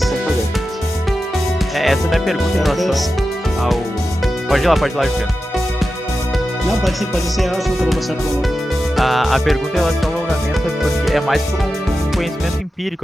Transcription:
<<
  \new Staff \with { instrumentName = "String section" } { \time 4/4 \key e \minor \tempo 4 = 114 << { <g e'' b''>1~ | <g e'' b''>1 | <b' dis'' dis'''>1~ | <b' dis'' dis'''>1 |
<a' d'' d'''>1~ | <a' d'' d'''>1 | } \\ { fis''1~ | fis''1~ | fis''1~ | fis''1 |
e''1~ | e''1 | } >> }
  \new Staff \with { instrumentName = "Electric grand piano" } { \time 4/4 \key e \minor b'8 b'8 a'4 g'8 fis'4 a'8 | b'8 b'8 a'4 g'8 a'4 r8 | b'8 g'8 a'8 b'4 fis'4. | b'8 b'4 r8 fis'8 fis'4. |
b'8 b'8 a'4 g'8 e'4. | b'8 b'8 a'4 g'4. r8 | }
  \new Staff \with { instrumentName = "Grand piano" } { \time 4/4 \key e \minor <g b e' fis'>2.~ <g b e' fis'>8 <g b e' fis'>8 | <g b e' fis'>2~ <g b e' fis'>8 <g b e' fis'>4. | <b, fis b dis' fis'>2.~ <b, fis b dis' fis'>8 <b, fis b dis' fis'>8 | <b, fis b dis' fis'>2~ <b, fis b dis' fis'>8 r16 <b, fis b dis' fis'>8. <fis b dis' fis'>8 |
<d a d' e' a'>2.~ <d a d' e' a'>8 <d a d' e' a'>8 | <d a d' e' a'>2~ <d a d' e' a'>8 <d a d' e' a'>4. | }
  \new Staff \with { instrumentName = "Analog synth bass" } { \clef bass \time 4/4 \key e \minor r8 e,16 e,16 r8 e,16 e,16 r8 e,16 e,16 r8 e,16 e,16 | r8 e,16 e,16 r8 e,16 e,16 r8 e,16 e,16 r8 e,16 e,16 | r8 b,,16 b,,16 r8 b,,16 b,,16 r8 b,,16 b,,16 r8 b,,16 b,,16 | r8 b,,16 b,,16 r8 b,,16 b,,16 r8 fis,,16 b,,16 r8 fis,,16 b,,16 |
r8 d,16 d,16 r8 d,16 d,16 r8 d,16 d,16 r8 d,16 d,16 | r8 d,16 d,16 r8 d,16 d,16 r8 d,16 d,16 r8 d,16 d,16 | }
  \new DrumStaff \with { instrumentName = "Drums" } \drummode { \time 4/4 <cymc hh bd>16 hh16 hho16 hh16 <hc hh bd sn>16 hh16 hho16 hh16 <hh bd>16 hh16 hho16 hh16 <hc hh bd sn>16 hh16 hho16 hh16 | <hh bd>16 hh16 hho16 hh16 <hc hh bd sn>16 hh16 hho16 hh16 <hh bd>16 hh16 <hho bd>16 hh16 <hc hh bd sn>16 hh16 hho16 hh16 | <hh bd>16 hh16 hho16 hh16 <hc hh bd sn>16 hh16 hho16 hh16 <hh bd>16 hh16 hho16 hh16 <hc hh bd sn>16 hh16 hho16 hh16 | <hh bd>16 hh16 hho16 hh16 <hc hh bd sn>16 hh16 hho16 hh16 <hh bd>16 hh16 <hho bd>16 hh16 <hc hh bd sn>16 hh16 hho16 hh16 |
<hh bd>16 hh16 hho16 hh16 <hc hh bd sn>16 hh16 hho16 hh16 <hh bd>16 hh16 hho16 hh16 <hc hh bd sn>16 hh16 hho16 hh16 | <hh bd>16 hh16 hho16 hh16 <hc hh bd sn>16 hh16 hho16 hh16 <hh bd>16 hh16 <hho bd>16 hh16 <hc hh bd sn>16 hh16 hho16 hh16 | }
>>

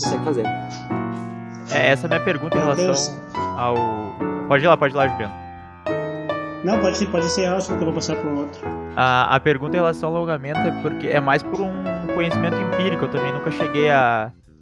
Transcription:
<<
  \new Staff \with { instrumentName = "Upright piano" } { \time 2/4 \key b \dorian \tempo 4 = 69 gis''8 fis''4. | e''8 d''8 d''4 | \key a \major b''8 a''4. | g''4 ees''8 d''8 |
cis''8 b'4 a'8 | gis'4 r4 | fis''4. e''16 cis''16 | d''16 b'16 cis''8 b'8 d''8 | }
  \new Staff \with { instrumentName = "Upright piano" } { \clef bass \time 2/4 \key b \dorian <b, fis d' fis'>4 <ais, fis e' fis'>4 | b,4 <fis d' a'>4 | \key a \major fis,4 <fis d' a'>4 | f,4 <ees ees' a'>4 |
<e, e b gis'>4 <fis, e a a'>4 | e,4 <e b e'>4 | \tuplet 3/2 { <a,, a,>8 e8 cis'8 e'8 cis'8 e8 } | \tuplet 3/2 { <a,, a,>8 fis8 b8 fis'8 d'8 b8 } | }
>>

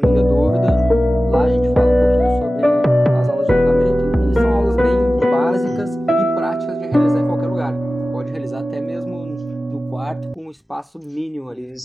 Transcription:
<<
  \new Staff \with { instrumentName = "Soft synth lead" } { \time 4/4 \key b \minor \tempo 4 = 139 r8 d''8 e''2 r4 | d''4 fis''8 e''4 d''4 cis''8 | r1 | r1 |
r1 | r1 | }
  \new Staff \with { instrumentName = "Harp" } { \time 4/4 \key b \minor <b b'>2 <ais ais'>4 <b b'>4 | <b b'>2 <d' d''>2 | <b b'>2 <ais ais'>4 <b b'>4 | <b b'>2 <e' e''>2 |
d'2. r4 | r1 | }
  \new Staff \with { instrumentName = "Synth keys" } { \time 4/4 \key b \minor <b, fis d' d''>1~ | <b, fis d' d''>1 | <e e' fis' g'>1~ | <e e' fis' g'>1 |
<b, b d' cis''>1~ | <b, b d' cis''>1 | }
  \new Staff \with { instrumentName = "808-style bass" } { \clef bass \time 4/4 \key b \minor b,,4 b,8 b,,2~ b,,8 | b,,4. r4 b,8 b,8 r8 | e,,4. b,,2~ b,,8 | r1 |
r1 | r1 | }
>>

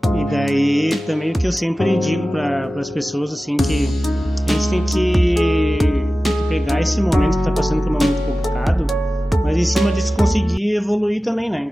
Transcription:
<<
  \new Staff \with { instrumentName = "Upright piano" } { \time 4/4 \key ges \lydian \tempo 4 = 68 <aes, aes f'>8 r4. <aes, ges c'>4. r8 | des8 ees'8 aes8 ees'8 aes'8 ees'8 aes'8 ees'8 | ges8 a'8 des'8 a'8 des''8 a'8 des''8 a'8 | }
  \new Staff \with { instrumentName = "Analog synth bass" } { \clef bass \time 4/4 \key ges \lydian r1 | des,8. des,4.~ des,16 des,4 des,8 | ges,,2~ ges,,8 des,4 ees,8 | }
  \new DrumStaff \with { instrumentName = "Drums" } \drummode { \time 4/4 <hh bd>8 hh8 <hh sn>8 <hh bd>16 hh16 r4 r4 | <cymc hh bd>8 hh8 <hh sn>8 hh16 bd16 hh8 <hh bd>8 <hh sn>8 hh8 | <hh bd>8 hh8 <hh sn>8 hh16 bd16 hh8 <hh bd>8 <hh sn>8 <hh bd>8 | }
>>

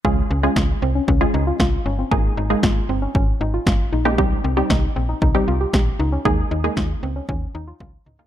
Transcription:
<<
  \new Staff \with { instrumentName = "Synth arpeggio sound" } { \time 4/4 \key des \lydian \tempo 4 = 116 aes'8 des'16 des'16 f'8 c'16 des'16 des'8 ees'16 f'16 f'8 des'16 c'16 | aes'8 ees'16 ees'16 f'8 c'16 des'16 des'8 ees'16 f'16 f'8 ees'16 des'16 | g'8 c'16 c'16 ees'8 c'16 ees'16 ees'8 f'16 g'16 g'8 ees'16 des'16 | aes'8 ees'16 ees'16 f'8 c'16 des'16 des'8 ees'16 f'16 f'8 ees'16 des'16 | }
  \new Staff \with { instrumentName = "Synth pluck" } { \time 4/4 \key des \lydian <aes des' f' aes'>8 r16 <aes des' f' aes'>8. r8. <aes des' f' aes'>4 r8. | <aes bes ees' aes'>8 r16 <aes bes ees' aes'>4 r2 <aes bes ees' g'>16 | <g c' ees' g'>8 r16 <g c' ees' g'>8. r8. <g c' ees' g'>4 r8. | <aes bes ees' aes'>8 r16 <aes bes ees' aes'>4 r2 <aes bes ees' f'>16 | }
  \new Staff \with { instrumentName = "FM bass" } { \clef bass \time 4/4 \key des \lydian des,8 des,8 des,8 c,8 des,8 des,8 c,8 g,,8 | aes,,8 aes,,8 aes,,8 g,,8 aes,,8 aes,,8 g,,8 bes,,8 | c,8 c,8 c,8 bes,,8 c,8 c,8 bes,,8 des,8 | ees,8 ees,8 ees,8 des,8 ees,8 ees,8 des,8 des,8 | }
  \new DrumStaff \with { instrumentName = "Drums" } \drummode { \time 4/4 bd4 <bd sn>4 bd4 <bd sn>4 | bd4 <bd sn>4 bd4 <bd sn>4 | bd4 <bd sn>4 bd4 <bd sn>4 | bd4 <bd sn>4 bd4 <bd tommh>8 toml16 tomfh16 | }
>>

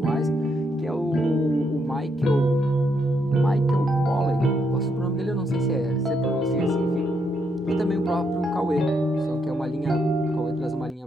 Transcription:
\new Staff \with { instrumentName = "Tine electric piano" } { \time 6/8 \key ees \major \tempo 4. = 55 << { r2. | r2 ces'''16 g''16 f''8 | r2 r16 <bes' e''>16 <g' c''>16 <e' bes'>16~ | <e' bes'>16 r4. r16 f''8 aes''8 |
r2. | } \\ { <ees bes d' g'>4. <ees bes d' a' bes'>4. | <des aes f' ces''>4. <des aes f' bes'>4. | <c g e' bes'>4. <c g e' bes'>4. | <f ees' g' aes' a' bes'>4. <f ees' g' aes' bes'>4. |
<ees ees' g' des'' d''>4. <ees ees' ges' g' f''>4. | } >> }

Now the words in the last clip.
mais, que é o, o Michael Michael Bolley, o sobrenome dele eu não sei se é, se pronuncia assim, enfim, e também o próprio Cauê, são que é uma linha, o Cauê traz uma linha